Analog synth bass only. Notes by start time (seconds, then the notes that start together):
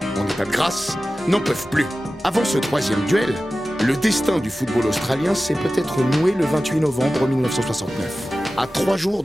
0.01 C2
0.45 C2
0.59 C2
1.18 C2
1.47 C2
1.76 C2
2.34 C2
2.78 C2
2.92 D2
3.51 D2
3.80 D2
4.09 D2
4.67 D2
5.11 D2
5.25 D2
5.84 D2
6.13 D2
6.42 D2
7.00 D2
7.44 D2
7.58 D2
8.17 G1
8.75 F1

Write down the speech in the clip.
en état de grâce, n'en peuvent plus. Avant ce troisième duel, le destin du football australien s'est peut-être noué le 28 novembre 1969, à trois jours